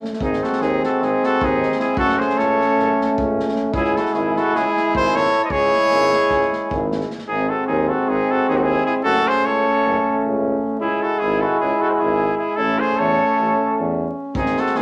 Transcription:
Already playing: euphonium A3
0.04 snare
0.13 snare
0.18 tuba G#1, euphonium G#3, trombone C4, trumpet G#4, kick
0.22 flugelhorn D#4
0.33 snare
0.43 flugelhorn F#4, trumpet A4, snare
0.52 snare
0.60 tuba D#2, flugelhorn D#4, trumpet G#4, snare
0.83 flugelhorn F#4, trumpet A4, snare
1.01 tuba G#1, flugelhorn D#4, trumpet G#4, snare
1.23 flugelhorn F#4, trumpet A4, snare
1.41 tuba D#2, flugelhorn D#4, trumpet G#4, kick
1.62 snare
1.72 snare
1.78 flugelhorn E4, trumpet G#4, snare
1.96 tuba F#1, euphonium A3, trombone C#4, flugelhorn F#4, trumpet A4, kick
2.09 snare
2.18 flugelhorn G#4, trumpet C5, snare
2.29 snare
2.37 tuba C#2, flugelhorn A4, trumpet C#5, snare
2.61 snare
2.78 tuba F#1, snare
3.01 snare
3.18 tuba C#2, kick
3.39 snare
3.48 snare
3.55 snare
3.73 tuba C#2, euphonium G#3, trombone E4, flugelhorn E4, trumpet G#4, kick
3.84 snare
3.96 flugelhorn F#4, trumpet A4, snare
4.05 snare
4.13 tuba G#1, flugelhorn E4, trumpet G#4, snare
4.36 flugelhorn F#4, trumpet A4, snare
4.55 tuba C#2, flugelhorn E4, trumpet G#4, snare
4.76 snare
4.95 tuba G#1, flugelhorn G#4, trumpet C5, kick
5.15 flugelhorn A4, trumpet C#5, snare
5.24 snare
5.32 snare
5.44 flugelhorn C5, trumpet D#5
5.50 tuba C#2, euphonium G#3, trombone E4, flugelhorn G#4, trumpet C#5, kick
5.62 snare
5.73 snare
5.90 tuba G#1, snare
6.01 snare
6.12 snare
6.30 tuba C#2, kick, snare
6.41 snare
6.52 snare
6.71 tuba G#1, kick
6.91 snare
7.00 snare
7.10 snare
7.18 snare
7.26 tuba G#1, euphonium G#3, trombone C4, flugelhorn D#4, trumpet G#4
7.49 flugelhorn F#4, trumpet A4
7.67 tuba D#2, flugelhorn D#4, trumpet G#4
7.89 flugelhorn F#4, trumpet A4
8.09 tuba G#1, flugelhorn D#4, trumpet G#4
8.31 flugelhorn F#4, trumpet A4
8.49 tuba D#2, flugelhorn D#4, trumpet G#4
8.56 flugelhorn D#4, trumpet F#4
8.63 flugelhorn E4, trumpet G#4
8.87 flugelhorn E4, trumpet G#4
9.04 tuba F#1, euphonium A3, trombone C#4, flugelhorn F#4, trumpet A4
9.28 flugelhorn G#4, trumpet C5
9.44 tuba C#2, flugelhorn A4, trumpet C#5
9.85 tuba F#1
10.25 tuba C#2
10.80 tuba C#2, euphonium G#3, trombone E4, flugelhorn E4, trumpet G#4
11.02 flugelhorn F#4, trumpet A4
11.19 tuba G#1, flugelhorn E4, trumpet G#4
11.41 flugelhorn F#4, trumpet A4
11.60 tuba C#2, flugelhorn E4, trumpet G#4
11.80 flugelhorn F#4, trumpet A4
11.88 flugelhorn F#4 G#4, trumpet C5
12.00 tuba G#1, flugelhorn E4, trumpet G#4
12.38 flugelhorn E4, trumpet G#4
12.55 tuba A1, euphonium A3, trombone C#4, flugelhorn E4, trumpet A4
12.78 flugelhorn G#4, trumpet C5
12.96 tuba E2, flugelhorn A4, trumpet C#5
13.39 tuba A1
13.80 tuba E2
14.34 tuba G#1, euphonium G#3, trombone C4, flugelhorn D#4, trumpet G#4, kick
14.46 snare
14.56 flugelhorn F#4, trumpet A4, snare
14.66 snare
14.75 tuba D#2, flugelhorn D#4, trumpet G#4, snare

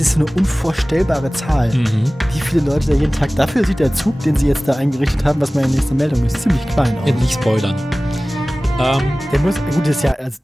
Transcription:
Already playing: upright bass A#1, harp D3 A3
0.06 harp A#2, kick, shaker
0.27 mid tom, shaker
0.37 mid tom
0.43 upright bass A#1, harp C3, shaker
0.49 mid tom
0.62 harp F3, shaker
0.78 harp A#3, finger snap, kick, mid tom, shaker
0.98 upright bass A#1, harp F3, shaker
1.14 harp C3, shaker
1.34 harp A#2, mid tom, shaker
1.49 upright bass A#1, harp C3, kick, shaker
1.70 harp F3, shaker
1.85 mid tom, shaker
2.05 harp A#3, shaker
2.20 upright bass A#1, harp F3, finger snap, kick, shaker
2.41 harp C3, mid tom, shaker
2.56 harp A#2, shaker
2.70 shaker
2.76 upright bass F1, harp C3
2.82 shaker
2.91 harp G2, kick, mid tom, shaker
2.99 mid tom
3.04 mid tom
3.12 mid tom, shaker
3.16 mid tom
3.23 mid tom
3.28 upright bass F1, harp A2, shaker
3.48 harp C3, mid tom, shaker
3.64 harp F3, finger snap, kick, shaker
3.83 upright bass F1, harp C3, shaker
3.99 harp A2, mid tom, shaker
4.19 harp G2, shaker
4.35 upright bass F1, harp A2, kick, shaker
4.55 harp C3, mid tom, shaker
4.72 shaker
4.91 harp G2, shaker
5.07 upright bass F1, harp C3, finger snap, kick, mid tom, shaker
5.27 harp G2, shaker
5.43 harp G2, shaker
5.49 shaker
5.54 shaker
5.59 upright bass F1, harp G2, shaker
5.63 mid tom, shaker
5.68 shaker
5.72 shaker
5.76 harp A#2, kick, closed hi-hat, mid tom, shaker
5.99 closed hi-hat, shaker
6.14 upright bass A#1, harp C3, cello A#3, shaker
6.34 harp F3, closed hi-hat, mid tom, shaker
6.49 harp A#3, finger snap, kick, closed hi-hat, shaker
6.69 upright bass A#1, harp F3, shaker
6.85 harp C3, mid tom, shaker
7.05 harp A#2, closed hi-hat, shaker
7.15 cello D4
7.21 upright bass A#1, harp C3, cello C4, kick, closed hi-hat, shaker
7.41 harp F3, closed hi-hat, mid tom, shaker
7.57 cello D4, shaker
7.76 harp A#3, closed hi-hat, shaker
7.92 upright bass A#1, harp F3, finger snap, kick, closed hi-hat, mid tom, shaker
8.12 harp C3, closed hi-hat, shaker
8.28 harp A#2, cello D#4, shaker
8.48 upright bass A1, harp C3, closed hi-hat, mid tom, shaker
8.63 harp A2, cello F4, kick, closed hi-hat, shaker
8.84 closed hi-hat, shaker
8.93 shaker
8.99 upright bass A1, harp D3, cello G4, mid tom
9.09 cello F4
9.19 harp F3, cello D#4, closed hi-hat, shaker
9.27 cello F4
9.34 harp A3, cello D4, finger snap, kick, closed hi-hat, shaker
9.55 upright bass A1, harp F3, mid tom, shaker
9.71 harp D3, shaker
9.91 harp A2, closed hi-hat, shaker
10.06 upright bass A1, harp D3, cello A#3, kick, closed hi-hat, mid tom, shaker

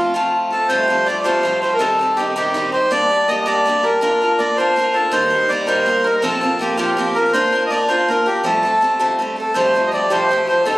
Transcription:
Already playing: steel-string acoustic guitar F3 A3 C4, accordion F4, flute F4
0.00 steel-string acoustic guitar F4
0.14 steel-string acoustic guitar F3 A3 C4 F4
0.50 steel-string acoustic guitar A3 C4 F4, accordion A4
0.69 steel-string acoustic guitar F2 C3 F3 G3 A3 F4, accordion C5
0.88 steel-string acoustic guitar F3 G3 A3 F4
1.06 steel-string acoustic guitar F3 G3 A3 F4, accordion D5
1.24 steel-string acoustic guitar F2 C3 F3 G3 A3 F4, accordion C5
1.43 steel-string acoustic guitar F3 G3 A3 F4
1.62 steel-string acoustic guitar F3 G3 A3 F4, accordion C5
1.74 accordion A#4
1.79 steel-string acoustic guitar C3 D#3 G3 C4 D#4, accordion A4
1.99 steel-string acoustic guitar G3 C4 D#4
2.17 steel-string acoustic guitar D#3 G3 C4 D#4, accordion G4
2.35 steel-string acoustic guitar C3 D#3 G3 C4 D#4, accordion G4
2.54 steel-string acoustic guitar D#3 G3 C4 D#4
2.72 steel-string acoustic guitar G3 C4 D#4, accordion C5
2.91 steel-string acoustic guitar G3 A#3 D4 G4, accordion D5
3.09 steel-string acoustic guitar G3 D4 G4
3.28 steel-string acoustic guitar G3 A#3 D4 G4, accordion D#5
3.41 accordion D#5
3.46 steel-string acoustic guitar G3 A#3 D4 G4, accordion D5
3.66 steel-string acoustic guitar G3 A#3 D4 G4
3.83 steel-string acoustic guitar G3 D4 G4, accordion A#4
4.01 steel-string acoustic guitar A#3 D4 F4 A#4, accordion A#4
4.22 steel-string acoustic guitar D4 F4 A#4
4.38 steel-string acoustic guitar A#3 D4 F4 A#4, accordion D5
4.57 steel-string acoustic guitar A#3 D4 F4 A#4, accordion C5
4.76 steel-string acoustic guitar A#3 D4 F4 A#4
4.94 steel-string acoustic guitar D4 F4 A#4, accordion A4
5.12 steel-string acoustic guitar D#3 G3 A#3 D#4 A#4, accordion C5
5.31 steel-string acoustic guitar G3 D#4 A#4
5.49 steel-string acoustic guitar G3 A#3 D#4 A#4, accordion D5
5.67 steel-string acoustic guitar D#3 G3 A#3 D#4 A#4, accordion C5
5.86 steel-string acoustic guitar G3 A#3 D#4 A#4
6.04 steel-string acoustic guitar G3 D#4 A#4, accordion A#4
6.17 accordion A#4
6.22 steel-string acoustic guitar F2 C3 F3 A#3 C4 F4, accordion A4
6.41 steel-string acoustic guitar F3 A#3 C4 F4
6.59 steel-string acoustic guitar F3 A#3 C4 F4, accordion G4
6.77 steel-string acoustic guitar F2 C3 F3 A#3 C4 F4, accordion G4
6.97 steel-string acoustic guitar F3 A#3 C4 F4
7.15 steel-string acoustic guitar F3 A#3 C4 F4, accordion A#4
7.33 steel-string acoustic guitar A#3 D4 F4 A#4, accordion C5
7.52 steel-string acoustic guitar D4 F4 A#4
7.66 accordion D5 D#5
7.71 steel-string acoustic guitar A#3 D4 F4 A#4
7.88 steel-string acoustic guitar A#3 D4 F4 A#4, accordion C5
8.08 steel-string acoustic guitar A#3 D4 F4 A#4, accordion A#4
8.26 steel-string acoustic guitar D4 F4 A#4, accordion G4
8.44 steel-string acoustic guitar F3 G3 A3 C4 A4, accordion A4
8.63 steel-string acoustic guitar A3 C4 A4
8.81 steel-string acoustic guitar G3 A3 C4 A4
8.99 steel-string acoustic guitar F3 G3 A3 C4 A4
9.19 steel-string acoustic guitar G3 A3 C4 A4
9.36 steel-string acoustic guitar A3 C4 A4, flute A4, accordion A4
9.54 steel-string acoustic guitar F2 C3 F3 G3 A3 G4, flute C5, accordion C5
9.74 steel-string acoustic guitar F3 G3 A3 G4
9.87 accordion D#5
9.92 steel-string acoustic guitar F3 G3 A3 G4, flute D5, accordion D5
10.09 steel-string acoustic guitar F2 C3 F3 G3 A3 G4, flute C5, accordion C5
10.29 steel-string acoustic guitar F3 G3 A3 G4
10.47 steel-string acoustic guitar F3 G3 A3 G4, flute C5, accordion C5
10.65 steel-string acoustic guitar C3 D#3 G3 C4 D#4, flute A4, accordion A4

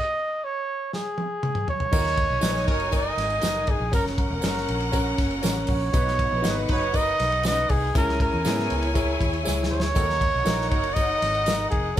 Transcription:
Already playing: trumpet D#5
0.44 trumpet C#5
0.93 trumpet G#4, snare
1.18 high tom
1.43 mid tom
1.55 mid tom
1.68 trumpet C#5, floor tom
1.80 floor tom
1.92 fingered electric bass D#2, grand piano D#3 D#4 F4 A#4, horn section F#3 D#4 A#4, string section D#4 A#4 G#5, kick, crash, tambourine
1.98 grand piano F#4
2.06 snare
2.17 kick, ride
2.30 fingered electric bass B1
2.41 fingered electric bass A#1, grand piano D#4 F#4 B4, snare, ride, tambourine
2.49 grand piano C#5
2.57 snare
2.66 fingered electric bass F#1, horn section F#3 D#4 A#4, trumpet C#5, kick, ride
2.80 ride
2.91 grand piano D#4 F#4 A#4, kick, ride, tambourine
2.96 trumpet D#5
3.17 fingered electric bass G#1, snare, ride
3.30 ride
3.41 fingered electric bass F#1, grand piano D#4 F#4 A#4, snare, ride, tambourine
3.67 trumpet G#4, kick, ride
3.80 fingered electric bass A#1
3.91 fingered electric bass F#1, grand piano C#4 F#4 A#4, string section C#4 A#4 F#5, trumpet A#4, kick, ride, tambourine
4.06 snare
4.18 trumpet A#4, kick, ride
4.30 fingered electric bass E1
4.42 fingered electric bass F#1, grand piano C#4 F#4 A#4, snare, ride, tambourine
4.57 snare
4.68 fingered electric bass A#1, ride
4.80 ride
4.92 grand piano C#4 F#4 A#4, kick, ride, tambourine
5.18 fingered electric bass F#1, kick, snare, ride
5.31 ride
5.42 fingered electric bass A1, grand piano C#4 F#4 A#4, snare, ride, tambourine
5.67 fingered electric bass A#1, trumpet C#5, kick, open hi-hat, ride
5.92 fingered electric bass B1, grand piano B2 D#4 F#4 B4, horn section F#3 D#4 B4, string section D#4 B4 F#5, kick, hi-hat pedal, ride, tambourine
6.08 snare
6.19 kick, ride
6.32 fingered electric bass A#1
6.42 fingered electric bass G#1, grand piano D#4 F#4 A#4, snare, ride, tambourine
6.50 grand piano B4
6.69 fingered electric bass F#1, horn section F#3 D#4 B4, trumpet C#5, kick, ride
6.93 grand piano D#4 F#4 A#4, trumpet D#5, kick, ride, tambourine
7.20 fingered electric bass B1, snare, ride
7.32 ride
7.43 grand piano C#4 F#4 B4, trumpet D#5, snare, ride, tambourine
7.51 grand piano D#4
7.69 fingered electric bass C2, trumpet G#4, kick, open hi-hat, ride
7.94 fingered electric bass C#2, grand piano C#3 E4 G#4 C#5, string section E4 C#5 G#5, trumpet A#4, kick, hi-hat pedal, ride, tambourine
8.09 snare
8.20 trumpet A#4, kick, ride
8.33 fingered electric bass E2
8.44 fingered electric bass G#2, grand piano B3 E4 G#4, snare, ride, tambourine
8.59 snare
8.70 fingered electric bass C#2, ride
8.83 ride
8.94 grand piano E4 G#4 C#5, kick, ride, tambourine
9.20 fingered electric bass D#2, kick, ride
9.33 ride
9.43 fingered electric bass C#2, grand piano E4 G#4 C#5, snare, tambourine
9.63 snare
9.71 fingered electric bass D2, trumpet C#5
9.80 snare
9.94 fingered electric bass D#2, grand piano D#3 D#4 F#4 A4, horn section F#3 D#4 A#4, string section D#4 A#4 F#5, kick, hi-hat pedal, ride, tambourine
10.02 grand piano A#4
10.10 snare
10.21 kick, ride
10.34 fingered electric bass B1
10.45 fingered electric bass A#1, grand piano D#4 F#4 A#4, snare, ride, tambourine
10.61 snare
10.69 horn section F#3 D#4 A#4, trumpet C#5, kick, ride
10.84 ride
10.94 grand piano D#4 F#4 C#5, trumpet D#5, kick, ride, tambourine
11.22 fingered electric bass G#1, snare, ride
11.35 ride
11.46 grand piano D#4 F#4 A#4, snare, ride, tambourine
11.70 fingered electric bass F1, trumpet G#4, kick, ride
11.96 grand piano C#4

